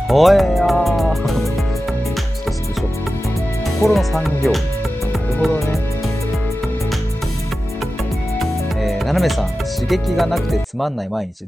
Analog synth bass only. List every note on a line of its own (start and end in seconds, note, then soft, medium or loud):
0.00 0.23 A1 medium
0.27 0.37 G#1 medium
0.39 0.80 A1 loud
0.86 1.22 G#1 loud
1.29 1.79 A1 loud
1.88 2.13 B1 loud
2.47 2.73 E1 medium
2.77 3.17 F#1 loud
3.24 3.60 A1 loud
3.66 4.06 E2 medium
4.25 4.74 C#2 loud
4.72 4.98 A1 medium
5.02 5.13 G#1 loud
5.15 5.55 A1 loud
5.61 5.98 G#1 medium
6.04 6.55 A1 medium
6.63 6.78 B1 loud
6.80 6.91 A1 medium
6.93 7.18 A1 loud
7.22 7.54 E1 medium
7.52 7.92 F#1 loud
7.99 8.35 A1 medium
8.41 8.82 E2 medium
9.01 9.49 C#2 loud
9.48 9.73 A1 medium
9.77 9.88 G#1 medium
9.90 10.30 A1 loud
10.37 10.64 G#1 loud